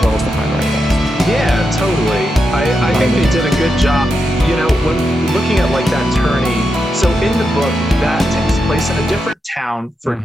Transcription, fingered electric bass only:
\new Staff \with { instrumentName = "Fingered electric bass" } { \clef bass \time 4/4 \key d \major \tempo 4 = 103 d,,8 d,4. a,,2 | b,,8 b,,4. fis,,2 | e,,8 e,4. b,,2 | e,,8 e,4. e,,2 | }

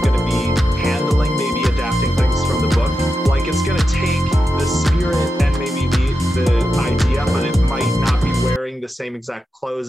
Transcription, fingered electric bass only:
\new Staff \with { instrumentName = "Fingered electric bass" } { \clef bass \time 4/4 \key bes \major \tempo 4 = 112 r16 bes,,16 r16 f,,8. f,16 r4 r16 f,16 r16 bes,,16 f,,16 | r16 f,,16 r16 ees,8. ees,16 r16 f,,16 r16 f,16 f,,16 r16 f,,8. | r16 f,,16 r16 ees,8. ees,16 r16 f,,16 r8 f,,8 f,,16 f,16 f,16 | r16 bes,,16 r16 f,,8. f,16 r16 bes,,16 r16 bes,16 bes,,16 r16 bes,,8. | }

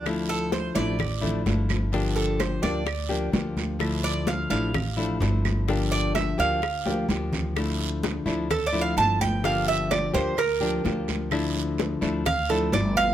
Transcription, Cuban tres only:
\new Staff \with { instrumentName = "Cuban tres" } { \time 4/4 \key d \minor \tempo 4 = 128 r8 a'8 c''8 d''4. r4 | r8 a'8 c''8 d''4. r4 | r8 d''8 f''8 f''4. r4 | r8 d''8 e''8 f''4. r4 |
r2 \tuplet 3/2 { a'8 d''8 f''8 } a''8 g''8 | f''8 e''8 d''8 c''8 bes'2 | r2 f''8 a'8 d''8 f''8 | }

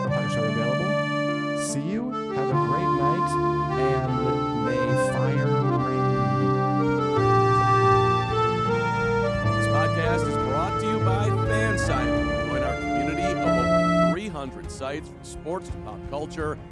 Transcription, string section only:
\new Staff \with { instrumentName = "String section" } { \clef bass \time 3/4 \key d \minor \tempo 4 = 76 << { r2. | <c f'>2. | <g d'>2. | <f a''>2. |
<e d'>2 cis'4 | <f d'>2. | } \\ { r2. | d,2. | r2. | bes,2. |
a,2. | r2. | } >> }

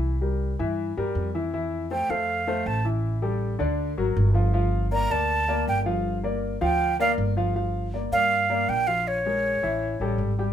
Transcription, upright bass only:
\new Staff \with { instrumentName = "Upright bass" } { \clef bass \time 4/4 \key g \dorian \tempo 4 = 160 c,4. g,4 g,8 f,4~ | f,4. f,4. a,,4~ | a,,4. d,4 aes,,8 g,,4~ | g,,4. d,4. g,,4~ |
g,,4. d,4. g,,4~ | g,,4. g,4. bes,,4~ | bes,,4. a,,4 a,,8 aes,,4 | }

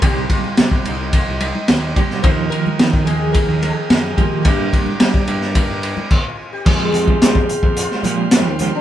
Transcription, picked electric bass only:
\new Staff \with { instrumentName = "Picked electric bass" } { \clef bass \time 4/4 \key f \dorian \tempo 4 = 109 c,8 r8 c8 c,8. c,8 r16 ees,8 r8 | ees,8 r8 ees8 ees,8. ees,8 r16 ges,8 r8 | g,8 r8 g8 g,8. g,8 r4 r16 | f,4 f,8 r16 f,8 r16 bes,8. ees,8 r16 | }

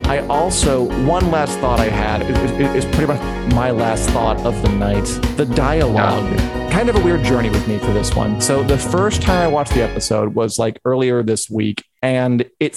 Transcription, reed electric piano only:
\new Staff \with { instrumentName = "Reed electric piano" } { \time 4/4 \key fis \major \tempo 4 = 104 << { r1 | r4. cis''16 ais'16 cis''16 cis''8 dis''16 eis''16 fis''16 gis''8 | r1 | r1 |
r1 | } \\ { <cis' eis' gis' ais'>8 <cis' eis' gis' ais'>8. r16 <cis' eis' gis' ais'>8. r16 <cis' eis' gis' ais'>8. <cis' eis' gis' ais'>8. | <cis' eis' gis' ais'>8 <cis' eis' gis' ais'>8. r16 <cis' eis' gis' ais'>8. r16 <cis' eis' gis' ais'>8. <cis' eis' gis' ais'>8. | <b dis' fis' ais'>8 <ais b dis' fis' ais'>8. r16 <b dis' fis' ais'>8. r16 <b dis' fis' ais'>8. <b dis' fis' ais'>8. | <b dis' fis' ais'>8 <b dis' fis' ais'>8. r16 <b dis' fis' ais'>8. r16 <b dis' fis' ais'>8. <b dis' fis' ais'>8. |
<cis' eis' gis' ais'>16 r8 <cis' eis' gis' ais'>8 r2 r8. | } >> }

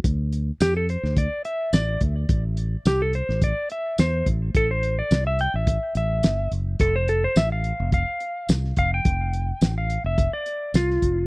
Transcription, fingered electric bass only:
\new Staff \with { instrumentName = "Fingered electric bass" } { \clef bass \time 4/4 \key a \minor \tempo 4 = 107 d,4 f,8. d,8 r8. a,,8 d,8 | a,,4 c,8. a,,8 r8. e,8 a,,8 | a,,4 c,8. a,,8 r16 a,,8 g,,8 fis,,8 | f,,4 a,,8. f,,8 r8. c,8 f,,8 |
f,,4 a,,8. f,,8 r8. c,8 f,,8 | }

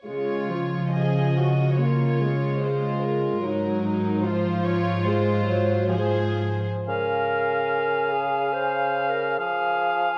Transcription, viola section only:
\new Staff \with { instrumentName = "Viola section" } { \clef bass \time 4/4 \key des \major \tempo 4 = 71 aes8 f4. bes8 aes4. | ges4 f4 aes8 ges8 f8. r16 | r1 | }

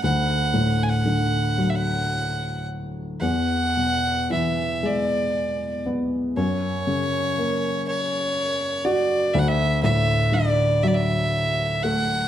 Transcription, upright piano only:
\new Staff \with { instrumentName = "Upright piano" } { \clef bass \time 6/8 \key e \mixolydian \tempo 4. = 39 d,8 a,8 d8 fis4. | e,8 b,8 e8 gis4 b8 | fis,8 cis8 ais4. fis'8 | d,8 a,8 d8 fis4 a8 | }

